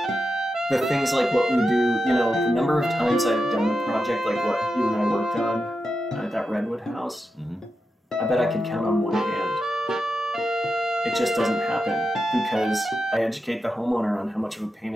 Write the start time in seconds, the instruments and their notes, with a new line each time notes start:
Already playing: steel-string acoustic guitar F4
0.05 steel-string acoustic guitar G3 F5, harmonica G5
0.54 harmonica F5
0.81 steel-string acoustic guitar G4, harmonica F5
1.32 steel-string acoustic guitar A#4
1.57 steel-string acoustic guitar D3, harmonica G5
2.06 steel-string acoustic guitar F5
2.33 steel-string acoustic guitar F3, harmonica G5
2.82 steel-string acoustic guitar E3, harmonica F5
3.09 steel-string acoustic guitar D3 D4 F4 C5, harmonica D5
3.58 harmonica C5
3.87 steel-string acoustic guitar D4
4.35 steel-string acoustic guitar F4
4.61 steel-string acoustic guitar A2
5.10 steel-string acoustic guitar F4
5.36 steel-string acoustic guitar D4 F4
5.85 steel-string acoustic guitar E5
6.11 steel-string acoustic guitar D3 E5
6.86 steel-string acoustic guitar D4
7.62 steel-string acoustic guitar A2
8.11 steel-string acoustic guitar E5
8.37 steel-string acoustic guitar E3
8.85 steel-string acoustic guitar F3
9.12 steel-string acoustic guitar G3 A#4, harmonica G4 A4 C5
9.61 harmonica D5
9.89 steel-string acoustic guitar G4, harmonica G4 A#4 D5
10.36 steel-string acoustic guitar A#4, harmonica F5
10.64 steel-string acoustic guitar D3
11.13 steel-string acoustic guitar A#4
11.39 steel-string acoustic guitar G4 A#4, harmonica C5 D5 F5
11.88 steel-string acoustic guitar F5, harmonica G5
12.15 steel-string acoustic guitar G3 F5, harmonica A5
12.55 harmonica F#5
12.65 harmonica G5
12.85 harmonica F#5 G5
12.92 steel-string acoustic guitar G4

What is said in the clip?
the things like what we do, you know, the number of times I've done a project like what you and I worked on at that Redwood house, Mhm. I bet I could count on one hand. It just doesn't happen because I educate the homeowner on how much of a pain